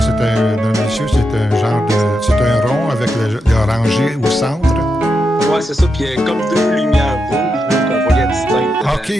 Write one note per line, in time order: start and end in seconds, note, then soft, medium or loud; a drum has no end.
0.00 0.26 D#3 medium
0.00 0.32 A3 medium
0.00 0.36 E5 medium
0.35 0.55 A3 medium
0.35 0.55 D#4 medium
0.35 0.56 F#4 medium
0.35 0.56 A4 medium
0.35 0.55 D#5 medium
0.35 closed hi-hat soft
0.57 0.74 A3 medium
0.57 0.75 C#5 medium
0.74 0.79 A3 medium
0.74 0.95 A3 medium
0.74 0.95 D#4 medium
0.74 0.95 F#4 soft
0.74 0.96 A4 medium
0.74 0.80 C#5 medium
0.74 snare medium
0.74 closed hi-hat soft
0.79 0.84 C4 medium
0.79 0.84 D#5 medium
0.85 0.95 A3 medium
0.85 0.95 C#5 medium
0.97 1.12 G#3 medium
0.97 1.13 C5 medium
1.12 1.44 C#4 medium
1.12 1.44 D#4 medium
1.12 1.44 F#4 medium
1.12 1.44 G#4 medium
1.12 kick medium
1.12 closed hi-hat soft
1.50 1.71 C4 medium
1.50 1.71 D#4 medium
1.50 1.71 F#4 medium
1.50 1.72 G#4 medium
1.50 closed hi-hat soft
1.71 1.88 E3 medium
1.71 1.90 G#4 medium
1.89 2.26 G#3 medium
1.89 2.10 C4 medium
1.89 2.10 D#4 medium
1.89 2.10 F#4 medium
1.89 2.10 G#4 medium
1.89 2.30 C5 medium
1.89 snare medium
1.89 closed hi-hat soft
2.28 2.58 C#3 medium
2.28 2.66 G#3 medium
2.28 2.70 D#5 loud
2.28 kick medium
2.28 closed hi-hat soft
2.67 3.25 G#3 medium
2.67 2.88 C#4 medium
2.67 2.89 D#4 medium
2.67 2.89 E4 medium
2.67 2.89 G#4 medium
2.67 3.25 C#5 medium
2.67 closed hi-hat soft
3.06 3.28 C#4 medium
3.06 3.28 D#4 medium
3.06 3.28 E4 medium
3.06 3.28 G#4 medium
3.06 snare medium
3.06 closed hi-hat soft
3.46 3.75 F#2 loud
3.46 kick medium
3.46 closed hi-hat soft
3.84 4.05 F#3 medium
3.84 4.06 A3 medium
3.84 4.06 C#4 medium
3.84 4.06 F#4 medium
3.84 4.06 A4 medium
3.84 closed hi-hat soft
4.23 4.44 F#3 medium
4.23 4.44 A3 medium
4.23 4.44 C#4 medium
4.23 4.44 F#4 medium
4.23 4.45 A4 medium
4.23 snare medium
4.23 closed hi-hat soft
4.62 4.99 C#3 medium
4.62 4.93 C#3 medium
4.62 5.03 E4 loud
4.62 kick medium
4.62 closed hi-hat soft
5.01 5.56 E3 loud
5.01 5.22 E3 medium
5.01 5.22 G#3 medium
5.01 5.23 C#4 medium
5.01 5.23 E4 medium
5.01 5.56 G#4 loud
5.01 5.23 G#4 medium
5.01 closed hi-hat medium
5.39 5.60 E3 medium
5.39 5.60 G#3 medium
5.39 5.60 C#4 medium
5.39 5.60 E4 medium
5.39 5.61 G#4 medium
5.39 snare medium
5.39 closed hi-hat medium
5.78 6.07 D#3 loud
5.78 kick loud
5.78 closed hi-hat medium
6.16 6.37 F#3 medium
6.16 6.37 A3 medium
6.16 6.37 D#4 medium
6.16 6.37 F#4 medium
6.16 6.37 A4 loud
6.16 closed hi-hat medium
6.39 6.55 G#3 medium
6.39 6.57 C5 medium
6.54 6.75 F#3 medium
6.54 6.75 A3 medium
6.54 6.91 A3 medium
6.54 6.75 D#4 medium
6.54 6.75 F#4 medium
6.54 6.75 A4 medium
6.54 6.95 D#5 medium
6.54 snare medium
6.54 closed hi-hat medium
6.93 7.22 G#2 medium
6.93 7.30 D#4 medium
6.93 7.33 G#5 loud
6.93 kick loud
6.93 closed hi-hat medium
7.30 7.51 D#3 medium
7.30 7.52 G#3 medium
7.30 7.52 C4 medium
7.30 7.52 D#4 medium
7.30 7.51 D#4 medium
7.30 7.52 G#4 medium
7.30 7.53 F#5 medium
7.30 closed hi-hat medium
7.52 7.70 C#4 medium
7.52 7.71 E5 medium
7.69 7.91 D#3 medium
7.69 7.91 G#3 medium
7.69 7.91 C4 medium
7.69 7.89 C4 medium
7.69 7.91 D#4 medium
7.69 7.92 G#4 medium
7.69 7.93 E5 loud
7.69 snare medium
7.69 closed hi-hat soft
7.91 8.08 C4 medium
7.91 8.11 D#5 loud
8.10 8.39 F#2 medium
8.10 8.29 C#4 medium
8.10 8.32 F#5 loud
8.10 kick medium
8.10 closed hi-hat soft
8.29 8.47 E4 loud
8.29 8.50 G#5 medium
8.47 8.70 F#3 medium
8.47 8.70 A3 medium
8.47 8.70 C#4 medium
8.47 8.60 F#4 loud
8.47 8.70 F#4 medium
8.47 8.70 A4 medium
8.47 8.60 A5 loud
8.47 closed hi-hat medium
8.61 8.73 F#4 medium
8.61 8.75 A5 medium
8.74 8.81 F#4 medium
8.74 8.81 A5 loud